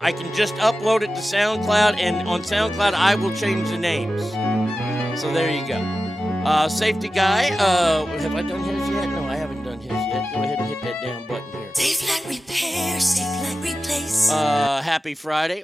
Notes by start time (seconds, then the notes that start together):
Already playing: B2
0.08 C#3 F#4 A4 C#5
0.71 F5
0.82 D5
0.94 F5
1.05 C#3 F4 G#4 F#5
1.18 G#5
1.30 A5
1.43 G#5
1.53 F#2 A3 A4 F#5
1.66 C#4 F#4
1.76 A3 A4
1.90 C#4 F#4 G#5
2.00 F#2 A3 A4 F#5
2.12 C#4 F#4
2.25 A3 A4 C#5
2.37 C#4 F#4
2.47 E2 B3 G#4 E5
2.60 E4 B4 D5
2.71 B3 G#4
2.84 E4 B4
2.94 A2 C#4 A4 C#5
3.06 E4 C#5
3.17 C#4 A4
3.28 E4 C#5
3.39 A2 C#4 A4
3.51 E4 C#5
3.63 C#4 A4
3.74 E4 C#5
3.86 G#2 G#4 B4
3.97 F4 C#5
4.08 G#4 B4
4.21 F4 C#5
4.32 A2 A3 A4 F#5
4.43 C#4 F#4
4.54 A3 A4
4.66 C#4 F#4 A5
4.76 B2 B3 G#4 G#5
4.88 D4 F#4
4.99 B3 G#4 D5
5.11 D4 F#4
5.22 C#3 F4 G#4 C#5
5.34 C#4 F4 F5
5.46 F4 G#4
5.58 C#4 F4
5.68 F#2 A3 A4 F5
5.80 C#4 F#4
5.92 A3 A4
6.04 C#4 F#4
6.16 F#2 A3 A4 F#5
6.28 C#4 F#4
6.40 A3 A4
6.52 C#4 F#4
6.64 F#2 A3 A4
6.76 C#4 F#4
6.89 A3 A4
7.00 C#4 F#4
7.12 F#2 F#4 F#5
7.47 G#2 G#4 G#5
7.59 F#2 F#4 F#5
7.82 C#2 C#4 C#5
8.06 E2 E4 E5
8.17 D2 D4 D5
8.52 C#2 C#4 C#5
9.89 A2 F#4 A4 F#5
10.10 A2 F#4 A4
10.23 G#5
10.33 A2 F#4 A4 F#5
10.58 A2 F#4 A4 C#5
10.82 B2 F#4 G#4 E5
11.05 B2 F#4 G#4 D5
11.29 C#3 F#4 A4 C#5
11.53 C#3 F#4 A4
11.76 C#3 F#4 A4
12.01 C#3 F#4 A4
12.24 C#3 F4 G#4
12.47 C#3 F4 G#4
12.71 F#2 C#4 A4 F#5
13.08 G#5
13.17 C#4 A4 F#5
13.41 D4 C#5
13.64 E2 E4 G#4 E5
13.76 D5
14.09 A2 E4 A4 C#5
14.34 F5
14.56 D5